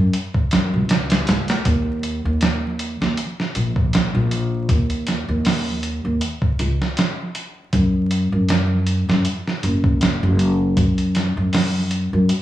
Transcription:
0.00 0.12 F#2 medium
0.13 closed hi-hat medium
0.34 kick loud
0.51 0.75 F#2 medium
0.51 snare loud
0.51 closed hi-hat medium
0.74 1.25 C#2 medium
0.89 snare loud
0.89 closed hi-hat medium
1.10 snare loud
1.10 closed hi-hat medium
1.27 1.47 C#2 medium
1.27 snare loud
1.27 closed hi-hat medium
1.48 snare loud
1.48 closed hi-hat medium
1.65 2.21 D#2 loud
1.65 kick loud
1.65 closed hi-hat medium
2.03 closed hi-hat medium
2.25 2.97 D#2 medium
2.41 snare loud
2.41 closed hi-hat medium
2.79 closed hi-hat medium
3.01 3.16 D#2 medium
3.01 snare medium
3.17 closed hi-hat medium
3.40 snare soft
3.55 4.11 A#1 medium
3.55 closed hi-hat medium
3.76 kick loud
3.93 snare loud
3.93 closed hi-hat medium
4.15 4.66 A#1 loud
4.31 closed hi-hat medium
4.69 5.24 D#2 loud
4.69 kick loud
4.69 closed hi-hat medium
4.90 closed hi-hat soft
5.07 snare medium
5.07 closed hi-hat medium
5.29 6.00 D#2 loud
5.45 snare loud
5.45 open hi-hat medium
5.83 closed hi-hat medium
6.05 6.20 D#2 medium
6.21 closed hi-hat medium
6.42 kick medium
6.59 6.78 C#2 medium
6.59 closed hi-hat medium
6.82 snare soft
6.97 snare loud
6.97 closed hi-hat medium
7.35 closed hi-hat medium
7.73 8.28 F#2 loud
7.73 kick loud
7.73 closed hi-hat medium
8.11 closed hi-hat medium
8.32 9.04 F#2 medium
8.49 snare loud
8.49 closed hi-hat medium
8.87 closed hi-hat medium
9.09 9.23 F#2 medium
9.09 snare medium
9.25 closed hi-hat medium
9.48 snare soft
9.63 10.18 F#1 medium
9.63 closed hi-hat medium
9.84 kick loud
10.01 snare loud
10.01 closed hi-hat medium
10.23 10.74 F#1 loud
10.39 closed hi-hat medium
10.77 11.32 F#2 loud
10.77 kick loud
10.77 closed hi-hat medium
10.98 closed hi-hat soft
11.15 snare medium
11.15 closed hi-hat medium
11.37 12.08 F#2 loud
11.53 snare loud
11.53 open hi-hat medium
11.91 closed hi-hat medium
12.13 12.28 F#2 medium
12.29 closed hi-hat medium

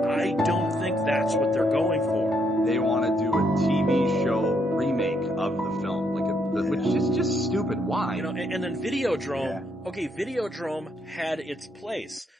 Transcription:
0.00 0.33 B1 medium
0.00 0.34 B2 medium
0.00 0.16 D4 medium
0.00 0.41 B4 medium
0.00 0.41 C#5 medium
0.00 0.29 D5 medium
0.00 0.41 G5 medium
0.16 0.39 D4 medium
0.38 3.29 A1 medium
0.38 3.30 A2 medium
0.38 0.76 A5 loud
0.61 0.99 E4 medium
0.86 1.24 C#5 medium
1.09 1.34 D5 medium
1.33 1.73 C#5 medium
1.59 1.97 E4 medium
1.83 2.22 C#5 medium
2.07 2.47 E4 medium
2.32 2.72 A5 medium
2.57 2.97 E4 medium
2.81 3.23 E5 medium
3.07 3.33 E4 medium
3.32 6.81 G1 medium
3.32 6.81 G2 medium
3.32 3.76 B5 medium
3.61 4.04 E4 medium
3.88 4.32 B4 medium
4.15 4.43 C#5 medium
4.43 4.88 B4 medium
4.71 5.17 E4 medium
4.99 5.47 B4 medium
5.28 5.77 E4 medium
5.59 6.09 B5 medium
5.89 6.40 E4 soft
6.19 6.71 E5 medium
6.52 6.84 E4 soft
6.84 10.92 B1 medium
6.84 10.92 F#2 soft
6.84 10.92 F#3 soft
6.84 10.93 B3 soft
6.84 10.93 D4 soft
6.84 10.93 F#4 soft

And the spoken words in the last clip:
I don't think that's what they're going for. They want to do a TV show remake of the film, like a, the, Yeah. which is just stupid. Why? You know, and, and then Videodrome, Yeah. okay, Videodrome had its place.